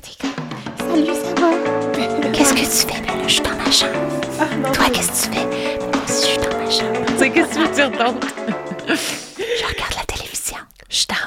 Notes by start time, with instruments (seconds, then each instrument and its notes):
0.23 snare
0.38 high tom
0.51 mid tom
0.66 floor tom
0.79 analog synth bass B1, tine electric piano B3 D4 A4 C#5, clean electric guitar B3, kick, closed hi-hat, shaker
0.94 muted clean electric guitar stroke, closed hi-hat, shaker
1.08 clean electric guitar D4, closed hi-hat
1.24 analog synth bass B1, closed hi-hat, shaker
1.37 muted clean electric guitar stroke, snare, clap, shaker
1.51 tine electric piano B3 D4 A4 C#5, clean electric guitar B3, closed hi-hat, shaker
1.65 analog synth bass A1, tine electric piano B3 D4 A4 C#5, clean electric guitar D4, closed hi-hat
1.81 closed hi-hat, shaker
1.94 analog synth bass G1, tine electric piano A#3 G4 A4 E5, muted clean electric guitar stroke, kick, closed hi-hat, shaker
2.01 tine electric piano F5
2.09 closed hi-hat, shaker
2.22 analog synth bass B1, clean electric guitar A3, kick, closed hi-hat, shaker
2.38 clean electric guitar B3, closed hi-hat, shaker
2.51 analog synth bass A1, clean electric guitar A#3, snare, clap, shaker
2.67 muted clean electric guitar stroke, closed hi-hat, shaker
2.80 analog synth bass E1, kick, closed hi-hat
2.95 clean electric guitar A3, closed hi-hat, shaker
3.08 analog synth bass F#1, tine electric piano A3 F#4 G#4 E5, clean electric guitar F#4, kick, closed hi-hat, shaker
3.23 muted clean electric guitar stroke, closed hi-hat, shaker
3.37 clean electric guitar D4, closed hi-hat
3.52 analog synth bass F#1, closed hi-hat, shaker
3.66 muted clean electric guitar stroke, snare, clap, shaker
3.81 tine electric piano A3 F#4 G#4 E5, clean electric guitar C#4, closed hi-hat, shaker
3.94 analog synth bass D2, tine electric piano C4 E4 F4 D5, clean electric guitar D4, closed hi-hat
4.10 closed hi-hat, shaker
4.23 analog synth bass C2, muted clean electric guitar stroke, kick, closed hi-hat, shaker
4.38 closed hi-hat, shaker
4.51 analog synth bass D2, clean electric guitar A3, closed hi-hat, shaker
4.66 clean electric guitar C4, closed hi-hat, shaker
4.80 clean electric guitar B3, snare, clap, shaker
4.95 analog synth bass F2, muted clean electric guitar stroke, closed hi-hat, shaker
5.08 analog synth bass G1, kick, closed hi-hat
5.23 analog synth bass A1, clean electric guitar A3, kick, closed hi-hat, shaker
5.36 analog synth bass B1, tine electric piano B3 D4 A4 C#5, clean electric guitar B3, kick, closed hi-hat, shaker
5.51 muted clean electric guitar stroke, closed hi-hat, shaker
5.65 clean electric guitar D4, closed hi-hat
5.80 analog synth bass B1, closed hi-hat, shaker
5.94 muted clean electric guitar stroke, snare, clap, shaker
6.09 clean electric guitar B3, tine electric piano B3 D4 A4 C#5, closed hi-hat, shaker
6.22 analog synth bass A1, tine electric piano B3 D4 A4 C#5, clean electric guitar D4, closed hi-hat
6.38 closed hi-hat, shaker
6.51 analog synth bass G1, tine electric piano A#3 G4 A4 F5, muted clean electric guitar stroke, kick, closed hi-hat, shaker
6.66 closed hi-hat, shaker
6.80 analog synth bass B1, clean electric guitar A3, kick, closed hi-hat, shaker
6.95 clean electric guitar B3, closed hi-hat, shaker
7.08 analog synth bass A1, clean electric guitar A#3, snare, clap, shaker
7.23 muted clean electric guitar stroke, closed hi-hat, shaker
7.37 analog synth bass E1, kick, closed hi-hat
7.51 clean electric guitar A3, closed hi-hat, shaker
7.65 analog synth bass F#1, tine electric piano A3 F#4 G#4 E5, clean electric guitar F#4, kick, closed hi-hat, shaker
7.80 muted clean electric guitar stroke, closed hi-hat, shaker
7.93 clean electric guitar D4, closed hi-hat
8.09 analog synth bass F#1, closed hi-hat, shaker
8.22 muted clean electric guitar stroke, snare, clap, shaker
8.37 tine electric piano A3 F#4 G#4 E5, clean electric guitar C#4, closed hi-hat, shaker
8.51 analog synth bass D2, tine electric piano D4 F4 C5 E5, clean electric guitar D4, closed hi-hat
8.66 closed hi-hat, shaker
8.79 analog synth bass C2, muted clean electric guitar stroke, kick, closed hi-hat, shaker
8.95 closed hi-hat, shaker
9.08 analog synth bass D2, clean electric guitar D4, closed hi-hat, shaker
9.23 clean electric guitar B3, closed hi-hat, shaker
9.36 clean electric guitar C4, snare, clap, shaker
9.51 analog synth bass F2, muted clean electric guitar stroke, closed hi-hat, shaker
9.65 analog synth bass B1, kick, closed hi-hat
9.80 analog synth bass C2, clean electric guitar C4, kick, closed hi-hat, shaker